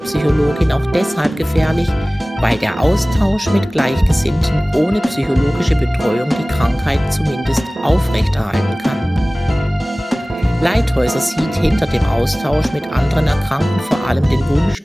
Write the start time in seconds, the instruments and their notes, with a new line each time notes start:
Already playing: tonewheel organ G4
0.00 muted conga
0.15 tine electric piano F3 A3 B3 E4, muted fingered electric bass stroke, muted clean electric guitar stroke
0.29 fingered electric bass A#1, tine electric piano G2 D3, clean electric guitar F4 B4 F5, kick, open hi-hat, low conga
0.47 tine electric piano F3 A3 B3 E4, clean electric guitar F4 B4 E5, high conga
0.61 fingered electric bass B1, tine electric piano G2 D3, muted clean electric guitar stroke, kick, closed hi-hat
0.79 muted clean electric guitar stroke, muted conga
0.92 tine electric piano F3 A3 B3 E4, clean electric guitar F4 B4 E5, open hi-hat, high conga
1.11 tine electric piano B3 E4, muted clean electric guitar stroke
1.24 tine electric piano G2 D3, muted clean electric guitar stroke, snare, clap, closed hi-hat, muted conga, high conga
1.42 fingered electric bass D2, clean electric guitar F4 B4 E5
1.56 fingered electric bass A#1, tine electric piano F3 A3 B3 E4, tonewheel organ G5, muted clean electric guitar stroke, kick, open hi-hat, high conga, low conga
1.74 fingered electric bass F1, tine electric piano B3 E4, muted clean electric guitar stroke
1.88 fingered electric bass G1, tine electric piano G2 D3, clean electric guitar F4 B4 E5, kick, closed hi-hat, muted conga
2.05 tonewheel organ G5, muted clean electric guitar stroke, muted conga
2.20 tine electric piano B3 E4, muted clean electric guitar stroke, closed hi-hat, high conga
2.37 fingered electric bass A#1, clean electric guitar F4 B4 E5, tonewheel organ A#5
2.52 snare, clap, closed hi-hat
2.69 tine electric piano F3 A3 B3 E4, muted clean electric guitar stroke
2.83 fingered electric bass B1, tine electric piano G2 D3, clean electric guitar F4 B4 E5, tonewheel organ B5, kick, open hi-hat, low conga
3.00 tine electric piano F3 A3 B3 E4, clean electric guitar F4 B4 E5, high conga
3.14 fingered electric bass G1, tine electric piano G2 D3, tonewheel organ A#5, muted clean electric guitar stroke, kick, closed hi-hat, muted conga
3.33 muted clean electric guitar stroke
3.46 fingered electric bass G2, tine electric piano F3 A3 B3 E4, clean electric guitar F4 B4 E5, tonewheel organ B5, closed hi-hat, high conga
3.64 tine electric piano B3 E4, muted clean electric guitar stroke
3.78 tine electric piano B3 E4, clean electric guitar F4 B4 E5, tonewheel organ A#5, snare, clap, closed hi-hat, high conga
3.95 fingered electric bass F2, tine electric piano G2 D3, muted conga
4.09 fingered electric bass G1, tine electric piano B3 E4, tonewheel organ G5, muted clean electric guitar stroke, kick, open hi-hat, high conga, low conga
4.27 fingered electric bass F1, clean electric guitar F4 B4 F5
4.41 fingered electric bass G1, tine electric piano G2 D3, clean electric guitar F4 B4 E5, tonewheel organ F5, kick, closed hi-hat, muted conga
4.59 muted clean electric guitar stroke, muted conga
4.73 tine electric piano B3 E4, muted clean electric guitar stroke, closed hi-hat, high conga
4.91 clean electric guitar F4 B4 E5, muted fingered electric bass stroke
5.04 snare, clap, closed hi-hat
5.22 tine electric piano F3 A3 B3 E4, muted fingered electric bass stroke, muted clean electric guitar stroke, muted conga
5.36 fingered electric bass A#1, tine electric piano G2 D3, clean electric guitar F4 B4 F5, kick, open hi-hat, low conga
5.54 tine electric piano F3 A3 B3 E4, clean electric guitar F4 B4 E5, high conga
5.68 fingered electric bass B1, tine electric piano G2 D3, kick, closed hi-hat, muted conga
5.87 muted clean electric guitar stroke
5.99 tine electric piano F3 A3 B3 E4, clean electric guitar F4 B4 E5, closed hi-hat, high conga
6.18 tine electric piano B3 E4, muted clean electric guitar stroke
6.31 tine electric piano B3 E4, muted clean electric guitar stroke, snare, clap, closed hi-hat, muted conga, high conga
6.49 fingered electric bass D2, tine electric piano G2 D3, clean electric guitar F4 B4 E5, muted conga
6.62 fingered electric bass G1, tine electric piano B3 E4, tonewheel organ G5, muted clean electric guitar stroke, kick, open hi-hat, high conga, low conga
6.81 fingered electric bass F1, muted clean electric guitar stroke
6.94 fingered electric bass G1, tine electric piano G2 D3, clean electric guitar F4 B4 E5, kick, closed hi-hat, muted conga
7.12 muted clean electric guitar stroke, muted conga
7.25 tine electric piano B3 E4, muted clean electric guitar stroke, closed hi-hat, high conga
7.45 fingered electric bass A#1, clean electric guitar F4 B4 E5, tonewheel organ A#5
7.57 snare, clap, closed hi-hat, muted conga
7.76 tine electric piano F3 A3 B3 E4, muted clean electric guitar stroke
7.88 fingered electric bass B1, tine electric piano G2 D3, clean electric guitar F4 B4 E5, tonewheel organ B5, kick, open hi-hat, low conga
8.07 tine electric piano F3 A3 B3 E4, clean electric guitar F4 B4 E5, high conga
8.21 fingered electric bass G1, tine electric piano G2 D3, tonewheel organ A#5, muted clean electric guitar stroke, kick, closed hi-hat, muted conga
8.40 muted clean electric guitar stroke, muted conga
8.53 fingered electric bass G2, tine electric piano F3 A3 B3 E4, clean electric guitar F4 B4 E5, tonewheel organ G5, closed hi-hat, high conga
8.71 tine electric piano B3 E4, muted clean electric guitar stroke
8.84 tine electric piano B3 E4, clean electric guitar F4 B4 E5, snare, clap, closed hi-hat, muted conga, high conga
9.02 fingered electric bass F2, tine electric piano G2 D3
9.16 fingered electric bass G1, tine electric piano B3 E4, tonewheel organ G5, muted clean electric guitar stroke, kick, open hi-hat, high conga, low conga
9.35 fingered electric bass F1, clean electric guitar F4 B4 F5
9.48 fingered electric bass G1, tine electric piano G2 D3, clean electric guitar F4 B4 E5, tonewheel organ F5, kick, closed hi-hat
9.67 muted clean electric guitar stroke, muted conga
9.80 tine electric piano B3 E4, muted clean electric guitar stroke, open hi-hat, high conga
9.98 clean electric guitar F4 B4 E5, muted fingered electric bass stroke
10.12 snare, clap, closed hi-hat
10.30 tine electric piano F3 A3 B3 E4, muted fingered electric bass stroke, muted clean electric guitar stroke
10.43 fingered electric bass A#1, tine electric piano G2 D3, clean electric guitar F4 B4 F5, kick, open hi-hat, low conga
10.60 tine electric piano F3 A3 B3 E4, clean electric guitar F4 B4 E5, high conga
10.75 fingered electric bass B1, tine electric piano G2 D3, kick, closed hi-hat, muted conga
10.94 muted clean electric guitar stroke, muted conga
11.07 tine electric piano F3 A3 B3 E4, clean electric guitar F4 B4 E5, open hi-hat, high conga
11.24 tine electric piano B3 E4, muted clean electric guitar stroke
11.38 tine electric piano G2 D3, clean electric guitar F4 B4 E5, snare, clap, closed hi-hat, muted conga, high conga
11.56 fingered electric bass G2, tine electric piano F3 A3 B3 E4
11.70 tine electric piano B3 E4, tonewheel organ G5, muted clean electric guitar stroke, kick, open hi-hat, high conga, low conga
11.88 fingered electric bass F1, clean electric guitar F4 B4 E5
12.01 fingered electric bass G1, tine electric piano G2 D3, clean electric guitar F4 B4 E5, kick, closed hi-hat
12.20 muted clean electric guitar stroke, muted conga
12.32 tine electric piano B3 E4, muted clean electric guitar stroke, closed hi-hat, high conga
12.51 fingered electric bass A#1, clean electric guitar F4 B4 E5, tonewheel organ G5
12.65 muted clean electric guitar stroke, snare, clap, closed hi-hat, muted conga
12.81 tine electric piano F3 A3 B3 E4, muted clean electric guitar stroke
12.92 tine electric piano G2 D3, tonewheel organ G5, open hi-hat
12.96 fingered electric bass B1, clean electric guitar F4 B4 E5, tonewheel organ F5, kick, low conga
13.13 tine electric piano F3 A3 B3 E4, clean electric guitar F4 B4 E5, high conga
13.28 fingered electric bass G1, tine electric piano G2 D3, horn section B3 A4 D5, tonewheel organ G5, muted clean electric guitar stroke, kick, closed hi-hat, muted conga
13.47 muted clean electric guitar stroke
13.59 fingered electric bass G2, tine electric piano F3 A3 B3 E4, clean electric guitar F4 B4 E5, tonewheel organ B5, closed hi-hat, high conga
13.77 horn section B3 A4 D5, tine electric piano B3 E4, muted clean electric guitar stroke
13.91 tine electric piano B3 E4, clean electric guitar F4 B4 E5, tonewheel organ B5, snare, clap, closed hi-hat, muted conga, high conga
14.09 fingered electric bass F2, tine electric piano G2 D3, muted conga
14.22 fingered electric bass G1, tine electric piano B3 E4, tonewheel organ B5, muted clean electric guitar stroke, kick, open hi-hat, high conga, low conga
14.41 fingered electric bass F1, clean electric guitar F4 B4 F5
14.55 fingered electric bass G1, tine electric piano G2 D3, clean electric guitar F4 B4 E5, tonewheel organ A#5, kick, closed hi-hat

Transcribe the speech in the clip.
Psychologin auch deshalb gefährlich, weil der Austausch mit Gleichgesinnten ohne psychologische Betreuung die Krankheit zumindest aufrechterhalten kann. Leithäuser sieht hinter dem Austausch mit anderen Erkrankten vor allem den Wunsch